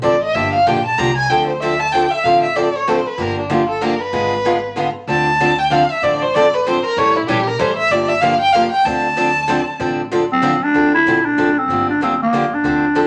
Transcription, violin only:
0.04 0.22 D5 medium
0.23 0.36 D#5 medium
0.34 0.52 E5 medium
0.53 0.68 F5 medium
0.67 0.84 G5 medium
0.85 0.99 A5 medium
0.98 1.16 A#5 medium
1.16 1.31 G#5 medium
1.30 1.47 G5 medium
1.48 1.62 C5 medium
1.60 1.81 E5 medium
1.80 1.94 A5 loud
1.92 2.12 G5 medium
2.11 2.25 E5 medium
2.24 2.42 F5 medium
2.43 2.57 E5 medium
2.56 2.77 D5 medium
2.76 2.90 C#5 medium
2.88 3.08 C5 medium
3.07 3.23 B4 medium
3.22 3.39 A#4 medium
3.39 3.52 D4 medium
3.51 3.69 F4 medium
3.69 3.84 A4 medium
3.82 4.02 A#4 medium
4.01 4.76 B4 medium
5.09 5.60 A5 loud
5.59 5.73 G5 medium
5.71 5.92 F5 medium
5.91 6.05 E5 loud
6.03 6.24 D5 medium
6.23 6.36 C5 medium
6.34 6.55 D5 loud
6.54 6.67 B4 medium
6.66 6.84 C5 medium
6.85 6.99 A#4 loud
6.98 7.18 C#5 medium
7.16 7.29 E4 medium
7.27 7.49 G4 medium
7.47 7.61 A#4 medium
7.59 7.77 C5 medium
7.77 7.93 E5 loud
7.91 8.10 D5 medium
8.08 8.22 E5 medium
8.21 8.40 F5 medium
8.40 8.54 G5 loud
8.52 8.71 F5 medium
8.72 8.87 G5 loud
8.85 9.80 A5 loud

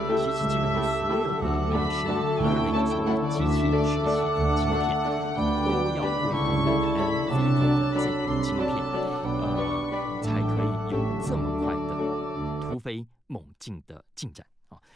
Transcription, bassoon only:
0.00 1.37 A3 medium
1.42 3.22 A3 medium
3.39 5.33 A3 medium
5.37 5.98 G3 medium
6.02 6.32 G3 medium
6.33 7.27 G3 medium
7.30 8.25 F#3 medium
8.27 8.59 F#3 soft
8.59 9.26 F#3 soft
9.25 9.91 G3 medium
9.92 10.26 G3 soft
10.24 10.55 A3 soft
10.56 10.90 A3 soft
10.92 11.25 A3 soft
11.26 12.75 A3 soft

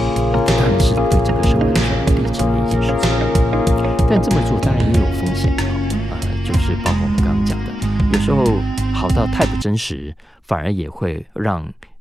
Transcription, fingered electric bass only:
0.16 0.39 A#1 medium
0.48 0.71 A#1 medium
0.80 1.03 A#1 loud
1.12 1.35 A#1 loud
1.44 1.67 A#1 loud
1.76 1.99 A#1 medium
2.07 2.30 A#1 medium
2.40 2.63 A#1 medium
2.71 2.94 A#1 medium
3.03 3.26 A#1 medium
3.35 3.58 A#1 medium
3.67 3.90 A#1 loud
3.99 4.22 A#1 medium
4.31 4.54 A#1 medium
4.63 4.86 A#1 medium
4.95 5.18 F#1 medium
5.27 5.50 F#1 medium
5.59 5.91 F#1 medium
5.91 6.14 G#1 medium
6.23 6.46 F#1 medium
6.54 6.77 F#1 medium
6.87 7.09 F1 medium
7.18 7.64 G#1 medium
7.82 8.05 G#1 medium
8.14 8.37 G#1 medium
8.46 8.69 G#1 medium
8.78 9.01 G#1 medium
9.10 9.33 G#1 medium
9.42 9.62 G#1 medium

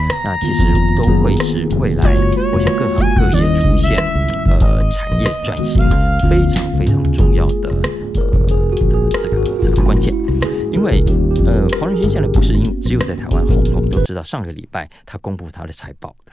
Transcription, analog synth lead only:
0.00 0.13 B5 loud
0.11 1.71 A#5 loud
2.03 2.33 C#5 medium
2.37 3.02 C#5 loud
3.00 3.19 G#5 loud
3.18 3.32 F#5 loud
3.33 3.79 D#5 loud
3.83 4.43 E5 loud
4.47 4.54 E5 medium
4.62 5.72 D#5 loud
5.78 6.84 F5 medium

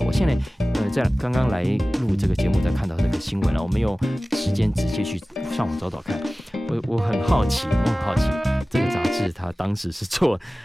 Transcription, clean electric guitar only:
0.01 0.14 A#3 soft
0.01 0.15 D#4 soft
0.01 0.15 G4 medium
0.01 0.15 D5 medium
0.15 0.36 A#3 medium
0.15 0.36 D#4 medium
0.15 0.37 G4 medium
0.15 0.37 D5 medium
0.46 muted clean electric guitar stroke soft
0.60 0.74 A#3 medium
0.60 0.74 D#4 medium
0.60 0.75 G4 medium
0.60 0.76 D5 medium
0.75 1.02 A#3 medium
0.75 1.03 D#4 medium
0.75 1.03 G4 medium
0.75 1.03 C5 medium
1.05 muted clean electric guitar stroke soft
1.19 muted clean electric guitar stroke medium
1.34 1.55 A#3 medium
1.34 1.55 D#4 medium
1.34 1.55 G4 medium
1.34 1.55 D5 medium
1.64 muted clean electric guitar stroke soft
1.80 1.93 A#3 soft
1.80 1.93 D#4 soft
1.80 1.93 G4 soft
1.80 1.93 C5 medium
1.94 muted clean electric guitar stroke soft
2.09 muted clean electric guitar stroke soft
2.39 2.53 A#3 medium
2.39 2.53 D#4 medium
2.39 2.54 G4 medium
2.39 2.55 D5 medium
2.54 2.74 A#3 medium
2.54 2.74 D#4 medium
2.54 2.75 G4 medium
2.54 2.75 C5 medium
2.83 muted clean electric guitar stroke soft
2.99 3.15 A#3 medium
2.99 3.15 D#4 medium
2.99 3.14 G4 medium
2.99 3.14 D5 medium
3.28 muted clean electric guitar stroke soft
3.42 3.63 A#3 medium
3.42 3.58 D#4 medium
3.42 3.57 G4 medium
3.42 3.58 D5 medium
3.58 muted clean electric guitar stroke soft
3.88 muted clean electric guitar stroke soft
4.03 4.23 A#3 medium
4.03 4.17 D#4 medium
4.03 4.17 G4 medium
4.03 4.16 C5 medium
4.17 muted clean electric guitar stroke soft
4.33 4.52 A#3 medium
4.33 4.53 D#4 medium
4.33 4.53 G4 medium
4.33 4.53 D5 medium
4.62 muted clean electric guitar stroke soft
4.78 4.91 A#3 soft
4.78 4.91 D#4 medium
4.78 4.92 G4 medium
4.78 4.92 D5 medium
4.92 5.12 A#3 medium
4.92 5.12 D#4 medium
4.92 5.12 G4 medium
4.92 5.13 D5 medium
5.22 muted clean electric guitar stroke soft
5.36 5.49 A#3 medium
5.36 5.49 D#4 soft
5.36 5.50 G4 medium
5.36 5.51 D5 medium
5.50 5.77 A#3 medium
5.50 5.78 D#4 medium
5.50 5.78 G4 medium
5.50 5.78 C5 medium
5.79 muted clean electric guitar stroke soft
5.94 muted clean electric guitar stroke soft
6.08 6.29 A#3 medium
6.08 6.29 D#4 medium
6.08 6.30 G4 medium
6.08 6.30 D5 medium
6.39 muted clean electric guitar stroke soft
6.54 6.68 A#3 medium
6.54 6.69 D#4 soft
6.54 6.69 G4 medium
6.54 6.69 C5 medium
6.84 muted clean electric guitar stroke soft
7.13 7.26 A#3 medium
7.13 7.27 D#4 medium
7.13 7.27 G4 medium
7.13 7.28 D5 medium
7.27 7.48 A#3 medium
7.27 7.48 D#4 medium
7.27 7.48 G4 medium
7.27 7.48 C5 medium
7.56 muted clean electric guitar stroke soft
7.71 7.88 A#3 medium
7.71 7.88 D#4 medium
7.71 7.88 G4 medium
7.71 7.87 D5 medium
8.01 muted clean electric guitar stroke soft
8.16 8.37 A#3 medium
8.16 8.31 D#4 medium
8.16 8.31 G4 medium
8.16 8.31 D5 medium
8.31 muted clean electric guitar stroke medium
8.61 muted clean electric guitar stroke medium
8.75 8.95 A#3 medium
8.75 8.90 D#4 loud
8.75 8.90 G4 loud
8.75 8.89 C5 medium
8.90 muted clean electric guitar stroke soft
9.05 9.25 A#3 medium
9.05 9.25 D#4 medium
9.05 9.25 G4 medium
9.05 9.26 D5 medium

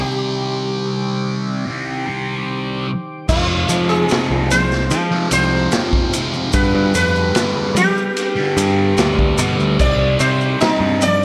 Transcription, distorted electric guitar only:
0.00 1.65 C3 medium
0.00 1.65 G3 medium
0.00 1.66 C4 medium
1.66 2.05 C3 medium
1.66 2.06 G3 medium
1.66 2.05 C4 medium
2.06 2.88 C3 medium
2.06 2.87 G3 medium
2.06 2.86 C4 medium
3.29 3.69 F2 loud
3.29 3.71 C3 loud
3.29 3.72 F3 loud
3.70 4.08 F2 medium
3.70 4.10 C3 medium
3.70 4.11 F3 medium
4.09 4.49 F2 medium
4.09 4.32 C3 loud
4.09 4.29 F3 loud
4.31 4.50 C3 medium
4.31 4.50 F3 medium
4.50 muted distorted electric guitar stroke soft
5.11 5.32 C3 medium
5.11 5.33 F3 medium
5.31 5.71 F2 medium
5.31 5.72 C3 medium
5.31 5.74 F3 medium
5.72 6.11 F2 loud
5.72 5.93 C3 loud
5.72 5.91 F3 loud
5.92 6.13 C3 medium
5.92 6.14 F3 medium
6.12 6.52 F2 medium
6.12 6.35 C3 medium
6.12 6.32 F3 medium
6.33 6.53 C3 medium
6.33 6.52 F3 medium
6.52 6.92 G2 loud
6.52 6.93 D3 loud
6.52 6.95 G3 loud
6.93 7.32 G2 medium
6.93 7.33 D3 medium
6.93 7.36 G3 medium
7.34 7.74 G2 medium
7.34 7.56 D3 medium
7.34 7.55 G3 loud
7.55 7.74 D3 medium
7.55 7.75 G3 medium
7.75 muted distorted electric guitar stroke medium
8.36 8.57 D3 medium
8.36 8.59 G3 medium
8.57 8.96 G2 medium
8.57 8.98 D3 medium
8.57 9.00 G3 medium
8.97 9.36 G2 medium
8.97 9.18 D3 loud
8.97 9.16 G3 loud
9.16 9.37 D3 medium
9.16 9.39 G3 medium
9.37 9.76 G2 medium
9.37 9.59 D3 medium
9.37 9.57 G3 medium
9.57 9.78 D3 medium
9.57 9.79 G3 medium
9.78 10.17 C3 medium
9.78 10.20 G3 loud
9.78 10.20 C4 loud
10.18 10.58 C3 medium
10.18 10.61 G3 medium
10.18 10.62 C4 medium
10.59 11.00 C3 medium
10.59 10.83 G3 loud
10.59 10.80 C4 medium
10.81 11.01 G3 medium
10.81 11.01 C4 medium
11.01 muted distorted electric guitar stroke medium

